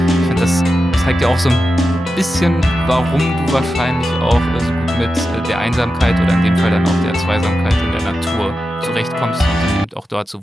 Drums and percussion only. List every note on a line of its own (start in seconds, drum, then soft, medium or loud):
0.08 snare loud
0.08 closed hi-hat medium
0.37 closed hi-hat medium
0.65 closed hi-hat medium
0.94 kick loud
0.94 closed hi-hat medium
1.22 closed hi-hat medium
1.50 closed hi-hat medium
1.78 snare loud
1.78 closed hi-hat medium
2.07 closed hi-hat medium
2.34 closed hi-hat medium
2.63 kick loud
2.63 closed hi-hat medium
2.91 closed hi-hat medium
3.20 closed hi-hat medium
3.48 snare loud
3.48 closed hi-hat medium
3.75 closed hi-hat medium
4.03 closed hi-hat medium
4.31 kick loud
4.31 closed hi-hat medium
4.60 closed hi-hat medium
4.88 closed hi-hat medium
5.16 snare loud
5.16 closed hi-hat medium
5.45 closed hi-hat soft
5.73 closed hi-hat medium
6.01 kick loud
6.01 closed hi-hat medium
6.29 closed hi-hat medium
6.58 closed hi-hat medium
6.86 snare loud
6.86 closed hi-hat medium
7.15 closed hi-hat medium
7.43 closed hi-hat medium
7.71 kick loud
7.71 closed hi-hat medium
7.99 closed hi-hat medium
8.27 closed hi-hat medium
9.40 kick loud
9.40 crash loud
9.68 closed hi-hat medium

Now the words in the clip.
ich finde, das zeigt ja auch so ein bisschen, warum du wahrscheinlich auch äh, so gut mit äh, der Einsamkeit oder in dem Fall dann auch der Zweisamkeit in der Natur zurechtkommst und dich eben auch dort so